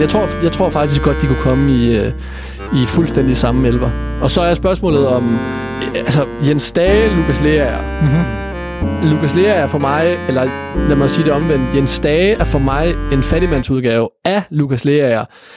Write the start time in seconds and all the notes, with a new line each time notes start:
Already playing: F1 D3 F3 G3 A3 D4
0.61 D3
0.71 D#3
0.95 C2
2.58 G2
2.68 A2
2.92 A#1 F3 A3 C4 D4
2.98 A#2
3.66 D3
4.88 G1 F3 A3 A#3 C4
4.95 C3
5.91 A#2
6.85 C2 D#3 F3 G3 A#3 D4
7.56 G3
8.53 F3
8.80 F2 C#3 D#3 G#3 A3 C#4
9.80 F3
10.45 C#3
10.74 A#1 D3 F3 G3 C4 D4
11.41 F3
12.34 A#2
12.39 A1 C3
12.69 F1 D3
13.38 F3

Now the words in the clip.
Jeg tror, jeg tror faktisk godt, de kunne komme i, øh, i fuldstændig samme elver. Og så er spørgsmålet om... øh, Altså, Jens Dage, Lukas Lea Mm-hmm. Lukas Lea er for mig, eller lad mig sige det omvendt, Jens Dage er for mig en fattigmandsudgave af Lukas Lea.